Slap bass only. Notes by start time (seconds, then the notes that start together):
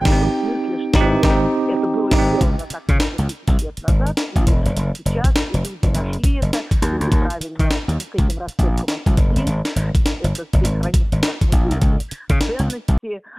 0.05 G#1
0.94 G#1
1.23 G#1
2.12 G#1
2.41 C#2
2.70 muted slap bass stroke
2.89 C#3
3.00 muted slap bass stroke
3.18 C#2
3.48 C2
3.77 muted slap bass stroke
3.88 G#1
4.36 A#1
4.47 E1
4.65 F1
4.76 F#1
5.05 F#1
5.54 F1
5.83 F1
5.94 F#1
6.42 F#1
6.82 D#2
7.00 D2
7.12 D#2
7.41 muted slap bass stroke
7.60 D#3
7.70 muted slap bass stroke
7.88 D#2
8.18 C#2
8.47 muted slap bass stroke
8.59 A#1
9.06 C2
9.17 F#1
9.36 G1
9.46 G#1
9.76 G#1
10.24 G1
10.54 G1
10.63 G#1
11.12 G#1
11.53 A#1
11.71 C2
11.82 C#2
12.12 muted slap bass stroke
12.30 C#3
12.41 muted slap bass stroke
12.59 C#2
12.89 C2